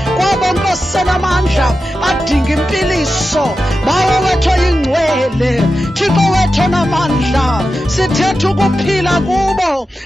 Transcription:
Already playing: upright bass C2, five-string banjo A3 C4
0.05 mandolin C4 F4 C5 A5, five-string banjo G4, steel-string acoustic guitar A4
0.20 five-string banjo C4, steel-string acoustic guitar C5
0.31 upright bass G2, five-string banjo G3, steel-string acoustic guitar B4
0.45 five-string banjo B3
0.55 upright bass F2, mandolin B3 G4 D5 G5, five-string banjo D4, steel-string acoustic guitar G5
0.70 five-string banjo B3, steel-string acoustic guitar E5
0.80 upright bass E2, five-string banjo D4, steel-string acoustic guitar F5
0.95 five-string banjo G3, steel-string acoustic guitar D5
1.05 upright bass D2, mandolin B3 G4 D5 G5, five-string banjo B3
1.20 five-string banjo D4
1.31 upright bass C2, five-string banjo G3, steel-string acoustic guitar G5
1.45 five-string banjo C4, steel-string acoustic guitar E5
1.55 mandolin C4 E4 C5 G5, five-string banjo E4, steel-string acoustic guitar D5
1.69 five-string banjo C4, steel-string acoustic guitar F5
1.80 upright bass G1, five-string banjo E4, steel-string acoustic guitar E5
1.95 five-string banjo G3, steel-string acoustic guitar G4
2.06 mandolin C4 E4 C5 G5, five-string banjo C4, steel-string acoustic guitar C5
2.20 five-string banjo E4, steel-string acoustic guitar E5
2.31 upright bass D2, five-string banjo A3, steel-string acoustic guitar F#5
2.44 steel-string acoustic guitar E5
2.56 mandolin A3 F#4 D5 F#5, five-string banjo D4, steel-string acoustic guitar D5
2.70 five-string banjo D4, steel-string acoustic guitar C5
2.81 upright bass A1, five-string banjo A3, steel-string acoustic guitar D5
2.95 five-string banjo D4, steel-string acoustic guitar C5
3.06 mandolin A3 F#4 D5 F#5, five-string banjo D4, steel-string acoustic guitar E5
3.20 five-string banjo D4, steel-string acoustic guitar G5
3.32 upright bass G1, five-string banjo G3, steel-string acoustic guitar F5
3.45 five-string banjo B3, steel-string acoustic guitar E5
3.57 upright bass G1, mandolin B3 F4 B4 G5, five-string banjo D4, steel-string acoustic guitar D5
3.70 five-string banjo G4, steel-string acoustic guitar C5
3.82 upright bass A1, five-string banjo G3, steel-string acoustic guitar B4
3.91 steel-string acoustic guitar C5
3.96 five-string banjo G4, steel-string acoustic guitar B4
4.07 upright bass B1, mandolin B3 F4 B4 G5, five-string banjo D4, steel-string acoustic guitar A4
4.22 five-string banjo G4, steel-string acoustic guitar C5
4.33 upright bass C2, five-string banjo E3
4.47 five-string banjo C4
4.57 mandolin C4 E4 C5 G5, five-string banjo E4
4.72 five-string banjo G4
4.83 upright bass G2, five-string banjo C4
4.97 five-string banjo E4
5.07 five-string banjo G3, mandolin C4 E4 C5 G5
5.22 five-string banjo C4
5.32 upright bass C2, steel-string acoustic guitar C3
5.58 upright bass C2, steel-string acoustic guitar E3 G3 C4 E4, five-string banjo G3 C4 E4
5.71 mandolin D#5
5.83 upright bass B1, steel-string acoustic guitar G2, mandolin E5
5.97 mandolin G5
6.08 upright bass A1, steel-string acoustic guitar E3 G3 C4 E4, five-string banjo G3 C4 E4, mandolin A5
6.22 steel-string acoustic guitar C4 E4, mandolin A#5
6.33 upright bass G1, steel-string acoustic guitar G2, mandolin B5
6.47 mandolin A5
6.58 upright bass A1, steel-string acoustic guitar D3 G3 B3 G4, five-string banjo G3 B3 D4, mandolin G5
6.72 mandolin F5
6.83 upright bass B1, steel-string acoustic guitar D3, mandolin G5
6.98 mandolin B4
7.08 upright bass C2, steel-string acoustic guitar D3 G3 B3 G4, five-string banjo G3 B3 D4, mandolin D5
7.22 steel-string acoustic guitar B3 G4, mandolin G5
7.34 upright bass D2, steel-string acoustic guitar D3, mandolin F#5
7.47 mandolin E5
7.59 upright bass C2, steel-string acoustic guitar D3 A3 D4 F#4, five-string banjo A3 D4, mandolin D5
7.73 steel-string acoustic guitar D4 F#4, mandolin C5
7.84 upright bass B1, steel-string acoustic guitar A2, mandolin D5
7.98 mandolin B4
8.09 upright bass A1, steel-string acoustic guitar D3 A3 D4 F#4, five-string banjo A3 D4, mandolin C5
8.23 steel-string acoustic guitar D4 F#4, mandolin A4
8.35 upright bass G1, steel-string acoustic guitar G2, mandolin B4
8.48 mandolin D5
8.60 steel-string acoustic guitar D3 G3 B3 G4, five-string banjo G3 B3 D4, mandolin E5
8.73 steel-string acoustic guitar B3 G4, mandolin G5
8.84 upright bass D2, steel-string acoustic guitar D3, mandolin F5
8.98 mandolin B4
9.10 steel-string acoustic guitar D3 G3 B3 G4, five-string banjo G3 B3 D4
9.23 steel-string acoustic guitar B3 G4
9.34 upright bass G1, steel-string acoustic guitar G2
9.48 mandolin A5

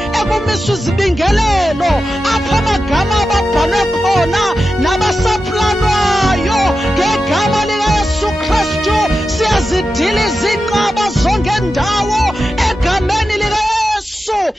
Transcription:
Already playing: trombone section F3 A#3, french horn section D4, violin section D5, flute section D5, trumpet section D5
0.06 taiko low
0.25 cello section A#2, viola section A#4 F5, taiko
0.45 double bass section A#1, cello section A#2, viola section F4 D5, taiko low-mid
0.65 cello section A#2, viola section D4 A#4, taiko mid
0.86 double bass section A#1, cello section A#2, viola section A#4 F5, taiko low-mid
1.08 taiko low
1.27 double bass section F#1, cello section F#2, trombone section F#3 A#3, french horn section C#4, viola section A#4 F#5, trumpet section C#5, violin section C#5, flute section C#5, taiko
1.49 taiko low
1.68 double bass section F#1, cello section F#2, viola section C#4 A#4
1.89 cello section F#2, viola section A#4 F#5, taiko
2.09 double bass section F#1, cello section F#2, viola section F#4 C#5
2.30 cello section F#2, viola section C#4 A#4, taiko low
2.50 double bass section F#1, cello section F#2, viola section A#4 F#5, taiko
2.71 cello section F#2, viola section F#4 C#5, taiko low
2.91 double bass section F#1, cello section F#2, french horn section A#4, viola section A#4 F#5, violin section A#5, trumpet section A#5, flute section A#5, taiko
3.13 cello section F#2, viola section F#4 C#5, taiko low
3.33 taiko low
3.53 cello section F#2, viola section A#4 F#5, taiko
3.74 double bass section F#1, cello section F#2, viola section F#4 C#5
3.94 cello section F#2, viola section C#4 A#4
4.15 double bass section F#1, cello section F#2, viola section A#4 F#5
4.56 double bass section F#1, cello section F#2, trombone section F#3 A#3, french horn section F#4, viola section A#4 F#5, violin section F#5, flute section F#5, trumpet section F#5, taiko
4.78 taiko low
4.98 double bass section F#1, cello section F#2, viola section C#4 A#4
5.18 cello section F#2, viola section A#4 F#5, taiko
5.38 double bass section F#1, cello section F#2, viola section F#4 C#5, french horn section F#4, trumpet section F#5, violin section F#5, flute section F#5
5.60 cello section F#2, viola section C#4 A#4, taiko low
5.80 double bass section F#1, cello section F#2, viola section A#4 F#5, taiko
6.01 cello section F#2, viola section F#4 C#5, taiko low
6.21 double bass section F#1, cello section F#2, french horn section C#4, viola section A#4 F#5, trumpet section C#5, violin section C#5, flute section C#5, taiko
6.42 cello section F#2, viola section F#4 C#5, taiko low
6.64 taiko low
6.82 cello section F#2, viola section A#4 F#5, taiko
7.03 double bass section F#1, cello section F#2, viola section F#4 C#5
7.24 cello section F#2, viola section C#4 A#4
7.44 double bass section F#1, cello section F#2, viola section A#4 F#5
7.86 cello section D#2, double bass section D#2, trombone section F#3 A#3, french horn section D#4, viola section A#4 F#5, trumpet section D#5, violin section D#5, flute section D#5, taiko
8.08 taiko low
8.27 cello section D#2, double bass section D#2, viola section D#4 A#4
8.48 cello section D#2, viola section A#4 F#5, taiko
8.69 double bass section D#2, cello section D#2, viola section F#4 D#5
8.88 cello section D#2, viola section D#4 A#4, taiko low
9.09 double bass section D#2, cello section D#2, viola section A#4 F#5, taiko
9.31 cello section D#2, viola section F#4 D#5, taiko low
9.51 double bass section D#2, cello section D#2, french horn section A#3, trumpet section A#4, viola section A#4 F#5, violin section A#4, flute section A#4, taiko
9.72 cello section D#2, viola section F#4 D#5, taiko low
9.93 taiko low
10.13 cello section D#2, viola section A#4 F#5, taiko
10.33 double bass section D#2, cello section D#2, viola section F#4 D#5
10.54 cello section D#2, viola section D#4 A#4
10.74 double bass section D#2, cello section D#2, viola section A#4 F#5
11.15 double bass section B1, timpani B2, cello section B2, trombone section F#3 D4, french horn section B3, trumpet section B4, violin section B4, flute section B4, viola section D5 F#5, taiko, cymbal swell
11.37 taiko low
11.56 double bass section B1, cello section B2, viola section F#4 B4
11.77 cello section B2, viola section D5 F#5, taiko
11.97 double bass section B1, cello section B2, viola section B4 D5
12.18 cello section B2, viola section F#4 B4, taiko low
12.38 double bass section B1, cello section B2, viola section D5 F#5, taiko
12.59 cello section B2, viola section B4 D5, taiko low
12.79 double bass section B1, cello section B2, viola section D5 F#5, taiko
12.99 cello section B2, viola section B4 D5, taiko low
13.21 taiko low
13.41 cello section B2, viola section D5 F#5, taiko

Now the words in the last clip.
ekumisa izibingelelo apho amagama ababhalwe khona nabasaplanwayo ngegama likayesu kristu siyazidiliza! Iinqaba zongendawo egameni likayesu.